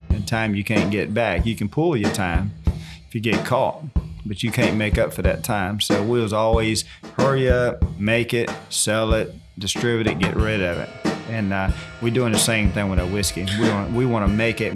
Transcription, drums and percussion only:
0.10 kick loud
0.10 open hi-hat medium
0.75 snare loud
0.75 open hi-hat medium
1.39 kick medium
1.39 open hi-hat medium
2.03 snare loud
2.03 open hi-hat medium
2.35 kick medium
2.66 kick loud
2.66 open hi-hat medium
3.31 snare loud
3.31 open hi-hat medium
3.96 kick medium
3.96 open hi-hat medium
4.46 snare soft
4.61 snare loud
4.61 open hi-hat medium
4.93 kick loud
5.25 kick loud
5.25 open hi-hat medium
5.89 snare loud
5.89 open hi-hat medium
6.53 kick loud
6.53 open hi-hat medium
7.03 snare soft
7.18 snare loud
7.18 open hi-hat medium
7.50 kick loud
7.82 kick loud
7.82 open hi-hat medium
8.46 snare loud
8.46 open hi-hat medium
9.10 kick medium
9.10 open hi-hat medium
9.75 snare medium
10.07 mid tom loud
10.23 floor tom loud
10.39 kick loud
10.39 ride medium
10.72 ride medium
11.04 snare medium
11.04 ride medium
11.36 ride medium
11.68 kick medium
11.68 ride medium
12.01 ride medium
12.18 snare soft
12.32 snare loud
12.32 ride medium
12.65 kick medium
12.65 ride medium
12.97 kick loud
12.97 ride medium
13.30 ride medium
13.62 snare loud
13.62 ride medium
13.94 ride medium
14.26 kick medium
14.26 ride medium
14.59 ride medium

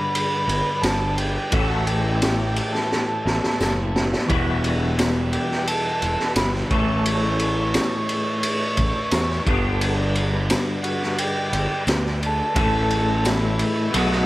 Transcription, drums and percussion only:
0.15 ride loud
0.49 ride medium
0.83 snare loud
0.83 ride medium
0.83 tambourine medium
1.18 ride medium
1.52 kick loud
1.52 ride loud
1.87 ride medium
2.22 snare loud
2.22 ride loud
2.22 tambourine medium
2.56 ride medium
2.75 snare soft
2.92 snare medium
3.27 snare medium
3.44 snare medium
3.60 snare medium
3.60 tambourine medium
3.96 snare loud
4.13 snare medium
4.29 kick loud
4.29 ride medium
4.64 ride medium
4.99 snare loud
4.99 ride medium
4.99 tambourine medium
5.33 ride medium
5.51 snare soft
5.67 ride medium
6.02 ride medium
6.20 snare soft
6.36 snare loud
6.36 ride medium
6.36 tambourine medium
6.55 snare soft
6.71 kick loud
6.71 ride medium
7.05 ride medium
7.39 ride medium
7.74 snare loud
7.74 ride medium
7.74 tambourine medium
8.09 ride medium
8.43 ride loud
8.77 kick medium
8.77 ride medium
9.11 snare loud
9.11 ride medium
9.11 tambourine medium
9.30 snare soft
9.47 kick loud
9.47 ride medium
9.81 ride medium
10.15 ride medium
10.50 snare loud
10.50 ride medium
10.50 tambourine medium
10.84 ride medium
11.03 snare soft
11.18 ride medium
11.53 ride medium
11.87 snare loud
11.87 ride medium
11.87 tambourine medium
12.06 snare soft
12.23 ride medium
12.56 kick loud
12.56 ride loud
12.90 ride medium
13.25 snare loud
13.25 ride medium
13.25 tambourine medium
13.59 ride medium
13.94 ride loud
14.12 snare soft

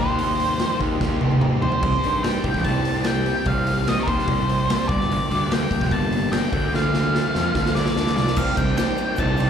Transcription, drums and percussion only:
0.19 open hi-hat medium
0.40 open hi-hat medium
0.59 snare loud
0.59 open hi-hat medium
0.80 kick medium
0.80 open hi-hat soft
1.01 kick medium
1.01 snare medium
1.21 high tom medium
1.31 high tom medium
1.41 mid tom medium
1.62 floor tom medium
1.72 floor tom medium
1.83 kick loud
1.83 crash loud
2.04 open hi-hat medium
2.24 snare loud
2.24 open hi-hat medium
2.44 kick medium
2.44 open hi-hat soft
2.54 kick medium
2.54 snare soft
2.64 kick medium
2.64 open hi-hat medium
2.85 open hi-hat medium
3.04 snare loud
3.04 open hi-hat medium
3.26 open hi-hat medium
3.46 kick medium
3.46 open hi-hat medium
3.67 open hi-hat medium
3.87 snare medium
3.87 open hi-hat medium
4.08 kick medium
4.08 open hi-hat medium
4.19 snare soft
4.28 kick loud
4.28 open hi-hat medium
4.49 open hi-hat medium
4.70 snare loud
4.70 open hi-hat medium
4.89 kick loud
4.89 open hi-hat medium
5.01 snare soft
5.11 open hi-hat medium
5.31 open hi-hat medium
5.51 snare loud
5.51 open hi-hat medium
5.71 kick medium
5.71 open hi-hat medium
5.81 kick medium
5.81 snare soft
5.91 kick medium
5.91 open hi-hat medium
6.12 open hi-hat medium
6.32 snare loud
6.32 open hi-hat medium
6.53 kick loud
6.53 open hi-hat medium
6.74 snare medium
6.94 snare medium
7.15 snare medium
7.35 snare medium
7.55 kick loud
7.55 snare medium
7.66 snare medium
7.76 snare medium
7.86 snare medium
7.96 snare medium
8.07 snare medium
8.17 snare medium
8.27 snare medium
8.36 kick loud
8.36 crash loud
8.36 shaker medium
8.57 kick medium
8.57 ride medium
8.57 shaker medium
8.77 snare loud
8.77 ride loud
8.77 shaker medium
8.87 shaker soft
8.97 ride medium
8.97 shaker medium
9.16 kick loud
9.16 ride loud
9.16 shaker medium
9.27 shaker soft
9.37 ride medium
9.37 shaker medium

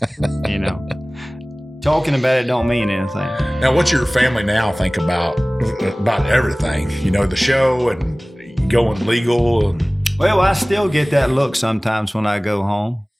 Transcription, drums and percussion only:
3.39 kick loud
3.39 crash medium
3.80 snare soft
3.80 closed hi-hat medium
4.02 kick medium
4.18 snare loud
4.18 closed hi-hat medium
4.60 closed hi-hat medium
4.81 kick medium
5.00 closed hi-hat medium
5.37 kick medium
5.37 closed hi-hat medium
5.79 snare loud
5.79 closed hi-hat medium
6.18 kick medium
6.18 closed hi-hat medium
6.59 kick loud
6.59 closed hi-hat medium
7.00 snare soft
7.00 closed hi-hat medium
7.22 kick medium
7.38 snare loud
7.38 closed hi-hat medium
7.80 closed hi-hat medium
8.01 kick medium
8.19 closed hi-hat medium
8.57 kick medium
8.57 closed hi-hat medium
8.99 snare loud
8.99 closed hi-hat medium
9.38 kick medium
9.38 closed hi-hat medium
9.61 kick medium
9.79 kick loud
9.79 closed hi-hat medium
10.21 closed hi-hat medium
10.43 kick medium
10.59 snare loud
10.59 closed hi-hat medium
11.00 closed hi-hat medium
11.21 kick medium
11.40 closed hi-hat medium

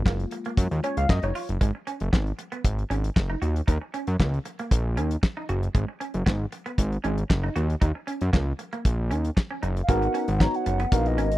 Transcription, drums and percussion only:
0.06 kick loud
0.06 snare loud
0.06 clap medium
0.20 closed hi-hat soft
0.31 closed hi-hat medium
0.45 closed hi-hat soft
0.57 kick loud
0.57 closed hi-hat loud
0.71 closed hi-hat soft
0.84 closed hi-hat medium
0.97 closed hi-hat medium
1.09 kick loud
1.09 snare loud
1.09 clap medium
1.23 closed hi-hat soft
1.35 open hi-hat medium
1.49 closed hi-hat medium
1.61 kick loud
1.61 closed hi-hat medium
1.87 closed hi-hat medium
2.00 closed hi-hat soft
2.13 kick medium
2.13 snare medium
2.13 clap medium
2.27 closed hi-hat soft
2.39 closed hi-hat medium
2.52 closed hi-hat soft
2.64 kick loud
2.64 closed hi-hat loud
2.79 closed hi-hat soft
2.91 closed hi-hat medium
3.04 closed hi-hat medium
3.16 kick loud
3.16 snare loud
3.16 clap medium
3.42 closed hi-hat medium
3.56 closed hi-hat soft
3.68 kick medium
3.68 closed hi-hat medium
3.94 closed hi-hat medium
4.07 closed hi-hat soft
4.20 kick medium
4.20 snare loud
4.20 clap medium
4.34 closed hi-hat soft
4.45 closed hi-hat medium
4.59 closed hi-hat soft
4.71 kick loud
4.71 closed hi-hat loud
4.97 closed hi-hat medium
5.11 closed hi-hat medium
5.23 kick loud
5.23 snare loud
5.23 clap medium
5.49 closed hi-hat medium
5.63 closed hi-hat soft
5.75 kick loud
5.75 closed hi-hat medium
6.01 closed hi-hat medium
6.14 closed hi-hat soft
6.26 kick medium
6.26 snare medium
6.26 clap medium
6.52 closed hi-hat medium
6.66 closed hi-hat soft
6.78 kick loud
6.78 closed hi-hat loud
6.92 closed hi-hat soft
7.04 closed hi-hat medium
7.18 closed hi-hat medium
7.30 kick loud
7.30 snare medium
7.30 clap medium
7.56 closed hi-hat medium
7.70 closed hi-hat soft
7.82 kick loud
7.82 closed hi-hat medium
8.08 closed hi-hat medium
8.21 closed hi-hat soft
8.33 kick medium
8.33 snare medium
8.33 clap medium
8.59 closed hi-hat medium
8.73 closed hi-hat soft
8.85 kick loud
8.85 closed hi-hat loud
9.11 closed hi-hat medium
9.25 closed hi-hat medium
9.37 kick loud
9.37 snare loud
9.37 clap medium
9.63 closed hi-hat medium
9.77 closed hi-hat soft
9.89 kick loud
9.89 closed hi-hat medium
10.02 closed hi-hat soft
10.15 closed hi-hat medium
10.28 closed hi-hat medium
10.40 kick medium
10.40 snare medium
10.40 clap medium
10.54 closed hi-hat soft
10.66 closed hi-hat medium
10.80 closed hi-hat soft
10.92 kick loud
10.92 closed hi-hat loud
11.06 closed hi-hat soft
11.18 closed hi-hat medium
11.32 closed hi-hat medium

